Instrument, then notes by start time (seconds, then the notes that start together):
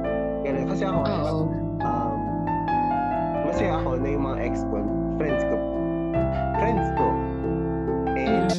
grand piano
Already playing: A1 E3 A3 C4 C5 E5
0.04 A3 C4 D5
0.51 E3 C4
0.92 G#1 E5
1.38 E3 D4
1.80 B3 D4 G#5
2.27 E3 D4
2.47 A5
2.68 B3 D4 G#5
2.91 F5
3.11 E3 D4 E5
3.34 D5
3.54 A1 C5
3.99 E3 E4
4.44 C4 E4
4.88 E3 E4
5.29 C4 E4 D5
5.73 E3 E4
6.14 C2 E5
6.35 F5
6.54 E3 A4 A5
6.77 G5
6.97 C4 A4 A5
7.44 E3 A4
7.87 C4 A4
8.07 G5
8.27 E3 A4 F5
8.49 E5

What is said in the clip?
Ganun. Kasi ako, Oo. um, masaya ako na yung mga ex ko, friends ko, friends ko. And Mm.